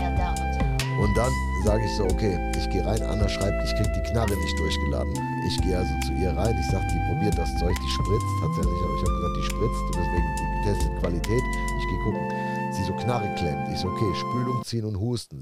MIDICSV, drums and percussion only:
0, 0, Header, 1, 2, 480
1, 0, Start_track
1, 0, Key_signature, 0, "major"
1, 0, Tempo, 869565
1, 922, Time_signature, 4, 2, 24, 8
1, 8075, End_track
2, 0, Start_track
2, 0, Title_t, "Drums"
2, 91, Note_on_c, 9, 36, 88
2, 146, Note_off_c, 9, 36, 0
2, 202, Note_on_c, 9, 42, 69
2, 257, Note_off_c, 9, 42, 0
2, 332, Note_on_c, 9, 37, 86
2, 334, Note_on_c, 9, 36, 103
2, 387, Note_off_c, 9, 37, 0
2, 389, Note_off_c, 9, 36, 0
2, 440, Note_on_c, 9, 42, 65
2, 442, Note_on_c, 9, 39, 108
2, 496, Note_off_c, 9, 42, 0
2, 497, Note_off_c, 9, 39, 0
2, 570, Note_on_c, 9, 36, 89
2, 625, Note_off_c, 9, 36, 0
2, 686, Note_on_c, 9, 46, 66
2, 741, Note_off_c, 9, 46, 0
2, 921, Note_on_c, 9, 36, 109
2, 921, Note_on_c, 9, 42, 61
2, 976, Note_off_c, 9, 36, 0
2, 976, Note_off_c, 9, 42, 0
2, 1157, Note_on_c, 9, 42, 66
2, 1161, Note_on_c, 9, 36, 93
2, 1212, Note_off_c, 9, 42, 0
2, 1216, Note_off_c, 9, 36, 0
2, 1399, Note_on_c, 9, 42, 67
2, 1401, Note_on_c, 9, 26, 94
2, 1455, Note_off_c, 9, 42, 0
2, 1457, Note_off_c, 9, 26, 0
2, 1638, Note_on_c, 9, 42, 61
2, 1693, Note_off_c, 9, 42, 0
2, 1771, Note_on_c, 9, 36, 84
2, 1826, Note_off_c, 9, 36, 0
2, 1884, Note_on_c, 9, 42, 66
2, 1939, Note_off_c, 9, 42, 0
2, 2121, Note_on_c, 9, 42, 74
2, 2122, Note_on_c, 9, 36, 93
2, 2177, Note_off_c, 9, 36, 0
2, 2177, Note_off_c, 9, 42, 0
2, 2362, Note_on_c, 9, 42, 49
2, 2363, Note_on_c, 9, 26, 101
2, 2417, Note_off_c, 9, 42, 0
2, 2419, Note_off_c, 9, 26, 0
2, 2443, Note_on_c, 9, 42, 51
2, 2498, Note_off_c, 9, 42, 0
2, 2523, Note_on_c, 9, 42, 50
2, 2579, Note_off_c, 9, 42, 0
2, 2607, Note_on_c, 9, 42, 56
2, 2662, Note_off_c, 9, 42, 0
2, 2845, Note_on_c, 9, 42, 61
2, 2900, Note_off_c, 9, 42, 0
2, 3080, Note_on_c, 9, 42, 68
2, 3082, Note_on_c, 9, 36, 91
2, 3135, Note_off_c, 9, 42, 0
2, 3138, Note_off_c, 9, 36, 0
2, 3322, Note_on_c, 9, 42, 62
2, 3324, Note_on_c, 9, 26, 96
2, 3377, Note_off_c, 9, 42, 0
2, 3379, Note_off_c, 9, 26, 0
2, 3561, Note_on_c, 9, 42, 61
2, 3616, Note_off_c, 9, 42, 0
2, 3692, Note_on_c, 9, 36, 84
2, 3747, Note_off_c, 9, 36, 0
2, 3801, Note_on_c, 9, 36, 89
2, 3805, Note_on_c, 9, 42, 68
2, 3856, Note_off_c, 9, 36, 0
2, 3860, Note_off_c, 9, 42, 0
2, 4042, Note_on_c, 9, 36, 87
2, 4042, Note_on_c, 9, 42, 75
2, 4097, Note_off_c, 9, 36, 0
2, 4097, Note_off_c, 9, 42, 0
2, 4175, Note_on_c, 9, 36, 96
2, 4230, Note_off_c, 9, 36, 0
2, 4283, Note_on_c, 9, 42, 48
2, 4285, Note_on_c, 9, 26, 107
2, 4339, Note_off_c, 9, 42, 0
2, 4340, Note_off_c, 9, 26, 0
2, 4364, Note_on_c, 9, 42, 50
2, 4411, Note_on_c, 9, 36, 90
2, 4419, Note_off_c, 9, 42, 0
2, 4445, Note_on_c, 9, 42, 53
2, 4467, Note_off_c, 9, 36, 0
2, 4500, Note_off_c, 9, 42, 0
2, 4529, Note_on_c, 9, 42, 56
2, 4584, Note_off_c, 9, 42, 0
2, 4763, Note_on_c, 9, 36, 108
2, 4764, Note_on_c, 9, 42, 63
2, 4818, Note_off_c, 9, 36, 0
2, 4819, Note_off_c, 9, 42, 0
2, 5001, Note_on_c, 9, 42, 70
2, 5003, Note_on_c, 9, 36, 85
2, 5056, Note_off_c, 9, 42, 0
2, 5058, Note_off_c, 9, 36, 0
2, 5242, Note_on_c, 9, 42, 61
2, 5245, Note_on_c, 9, 26, 95
2, 5298, Note_off_c, 9, 42, 0
2, 5300, Note_off_c, 9, 26, 0
2, 5481, Note_on_c, 9, 42, 60
2, 5536, Note_off_c, 9, 42, 0
2, 5613, Note_on_c, 9, 36, 85
2, 5614, Note_on_c, 9, 37, 60
2, 5668, Note_off_c, 9, 36, 0
2, 5670, Note_off_c, 9, 37, 0
2, 5726, Note_on_c, 9, 42, 65
2, 5782, Note_off_c, 9, 42, 0
2, 5963, Note_on_c, 9, 36, 90
2, 5964, Note_on_c, 9, 42, 78
2, 6018, Note_off_c, 9, 36, 0
2, 6019, Note_off_c, 9, 42, 0
2, 6095, Note_on_c, 9, 37, 88
2, 6151, Note_off_c, 9, 37, 0
2, 6204, Note_on_c, 9, 42, 51
2, 6205, Note_on_c, 9, 26, 109
2, 6259, Note_off_c, 9, 42, 0
2, 6261, Note_off_c, 9, 26, 0
2, 6285, Note_on_c, 9, 42, 51
2, 6340, Note_off_c, 9, 42, 0
2, 6365, Note_on_c, 9, 42, 51
2, 6420, Note_off_c, 9, 42, 0
2, 6448, Note_on_c, 9, 42, 58
2, 6504, Note_off_c, 9, 42, 0
2, 8075, End_track
0, 0, End_of_file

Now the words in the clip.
er da und so. Und dann sage ich so, okay, ich gehe rein, Anna schreibt, ich krieg die Knarre nicht durchgeladen. Ich gehe also zu ihr rein, ich sag, die probiert das Zeug, die spritzt, hat sie ja nicht, aber ich habe gesagt, die spritzt und deswegen, die testet Qualität. Ich gehe gucken. Sie so Knarre klemmt. Ich so, okay, Spülung ziehen und husten.